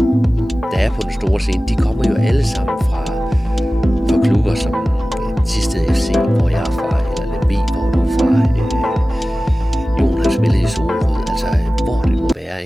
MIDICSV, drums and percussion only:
0, 0, Header, 1, 2, 480
1, 0, Start_track
1, 0, Key_signature, 0, "minor"
1, 0, Tempo, 512821
1, 1189, Time_signature, 4, 2, 24, 8
1, 11536, End_track
2, 0, Start_track
2, 0, Title_t, "Drums"
2, 228, Note_on_c, 9, 36, 120
2, 322, Note_off_c, 9, 36, 0
2, 467, Note_on_c, 9, 42, 88
2, 560, Note_off_c, 9, 42, 0
2, 708, Note_on_c, 9, 36, 103
2, 801, Note_off_c, 9, 36, 0
2, 946, Note_on_c, 9, 42, 86
2, 1040, Note_off_c, 9, 42, 0
2, 1188, Note_on_c, 9, 36, 127
2, 1282, Note_off_c, 9, 36, 0
2, 1309, Note_on_c, 9, 64, 96
2, 1402, Note_off_c, 9, 64, 0
2, 1427, Note_on_c, 9, 42, 84
2, 1427, Note_on_c, 9, 63, 82
2, 1520, Note_off_c, 9, 63, 0
2, 1521, Note_off_c, 9, 42, 0
2, 1668, Note_on_c, 9, 36, 112
2, 1762, Note_off_c, 9, 36, 0
2, 1908, Note_on_c, 9, 42, 86
2, 1908, Note_on_c, 9, 64, 80
2, 2001, Note_off_c, 9, 64, 0
2, 2002, Note_off_c, 9, 42, 0
2, 2148, Note_on_c, 9, 36, 126
2, 2242, Note_off_c, 9, 36, 0
2, 2388, Note_on_c, 9, 42, 88
2, 2481, Note_off_c, 9, 42, 0
2, 2628, Note_on_c, 9, 36, 104
2, 2722, Note_off_c, 9, 36, 0
2, 2867, Note_on_c, 9, 42, 90
2, 2868, Note_on_c, 9, 64, 94
2, 2961, Note_off_c, 9, 42, 0
2, 2961, Note_off_c, 9, 64, 0
2, 3108, Note_on_c, 9, 36, 126
2, 3202, Note_off_c, 9, 36, 0
2, 3230, Note_on_c, 9, 64, 94
2, 3323, Note_off_c, 9, 64, 0
2, 3348, Note_on_c, 9, 42, 88
2, 3348, Note_on_c, 9, 63, 83
2, 3441, Note_off_c, 9, 42, 0
2, 3442, Note_off_c, 9, 63, 0
2, 3589, Note_on_c, 9, 36, 112
2, 3682, Note_off_c, 9, 36, 0
2, 3827, Note_on_c, 9, 64, 81
2, 3828, Note_on_c, 9, 42, 87
2, 3921, Note_off_c, 9, 64, 0
2, 3922, Note_off_c, 9, 42, 0
2, 4068, Note_on_c, 9, 36, 122
2, 4162, Note_off_c, 9, 36, 0
2, 4308, Note_on_c, 9, 42, 87
2, 4402, Note_off_c, 9, 42, 0
2, 4548, Note_on_c, 9, 36, 100
2, 4642, Note_off_c, 9, 36, 0
2, 4788, Note_on_c, 9, 42, 85
2, 4882, Note_off_c, 9, 42, 0
2, 5028, Note_on_c, 9, 36, 120
2, 5122, Note_off_c, 9, 36, 0
2, 5149, Note_on_c, 9, 64, 89
2, 5242, Note_off_c, 9, 64, 0
2, 5266, Note_on_c, 9, 63, 81
2, 5268, Note_on_c, 9, 42, 82
2, 5360, Note_off_c, 9, 63, 0
2, 5361, Note_off_c, 9, 42, 0
2, 5508, Note_on_c, 9, 36, 105
2, 5601, Note_off_c, 9, 36, 0
2, 5746, Note_on_c, 9, 64, 80
2, 5747, Note_on_c, 9, 42, 84
2, 5839, Note_off_c, 9, 64, 0
2, 5841, Note_off_c, 9, 42, 0
2, 5987, Note_on_c, 9, 36, 116
2, 6081, Note_off_c, 9, 36, 0
2, 6228, Note_on_c, 9, 42, 81
2, 6321, Note_off_c, 9, 42, 0
2, 6467, Note_on_c, 9, 36, 97
2, 6561, Note_off_c, 9, 36, 0
2, 6707, Note_on_c, 9, 42, 83
2, 6707, Note_on_c, 9, 64, 91
2, 6800, Note_off_c, 9, 42, 0
2, 6801, Note_off_c, 9, 64, 0
2, 6947, Note_on_c, 9, 36, 118
2, 7041, Note_off_c, 9, 36, 0
2, 7068, Note_on_c, 9, 64, 87
2, 7161, Note_off_c, 9, 64, 0
2, 7187, Note_on_c, 9, 42, 84
2, 7187, Note_on_c, 9, 63, 78
2, 7280, Note_off_c, 9, 42, 0
2, 7281, Note_off_c, 9, 63, 0
2, 7427, Note_on_c, 9, 36, 104
2, 7521, Note_off_c, 9, 36, 0
2, 7666, Note_on_c, 9, 42, 81
2, 7667, Note_on_c, 9, 64, 78
2, 7760, Note_off_c, 9, 42, 0
2, 7761, Note_off_c, 9, 64, 0
2, 7907, Note_on_c, 9, 36, 118
2, 8001, Note_off_c, 9, 36, 0
2, 8147, Note_on_c, 9, 42, 82
2, 8241, Note_off_c, 9, 42, 0
2, 8388, Note_on_c, 9, 36, 100
2, 8481, Note_off_c, 9, 36, 0
2, 8627, Note_on_c, 9, 42, 80
2, 8721, Note_off_c, 9, 42, 0
2, 8868, Note_on_c, 9, 36, 115
2, 8962, Note_off_c, 9, 36, 0
2, 8989, Note_on_c, 9, 64, 92
2, 9083, Note_off_c, 9, 64, 0
2, 9108, Note_on_c, 9, 42, 81
2, 9108, Note_on_c, 9, 63, 77
2, 9201, Note_off_c, 9, 42, 0
2, 9202, Note_off_c, 9, 63, 0
2, 9348, Note_on_c, 9, 36, 98
2, 9442, Note_off_c, 9, 36, 0
2, 9588, Note_on_c, 9, 42, 78
2, 9588, Note_on_c, 9, 64, 80
2, 9682, Note_off_c, 9, 42, 0
2, 9682, Note_off_c, 9, 64, 0
2, 9829, Note_on_c, 9, 36, 109
2, 9922, Note_off_c, 9, 36, 0
2, 10068, Note_on_c, 9, 42, 83
2, 10162, Note_off_c, 9, 42, 0
2, 10309, Note_on_c, 9, 36, 97
2, 10403, Note_off_c, 9, 36, 0
2, 10548, Note_on_c, 9, 42, 80
2, 10549, Note_on_c, 9, 64, 93
2, 10642, Note_off_c, 9, 42, 0
2, 10642, Note_off_c, 9, 64, 0
2, 10789, Note_on_c, 9, 36, 121
2, 10883, Note_off_c, 9, 36, 0
2, 10911, Note_on_c, 9, 64, 93
2, 11004, Note_off_c, 9, 64, 0
2, 11028, Note_on_c, 9, 42, 84
2, 11028, Note_on_c, 9, 63, 80
2, 11121, Note_off_c, 9, 42, 0
2, 11122, Note_off_c, 9, 63, 0
2, 11269, Note_on_c, 9, 36, 101
2, 11362, Note_off_c, 9, 36, 0
2, 11507, Note_on_c, 9, 42, 81
2, 11536, Note_off_c, 9, 42, 0
2, 11536, End_track
0, 0, End_of_file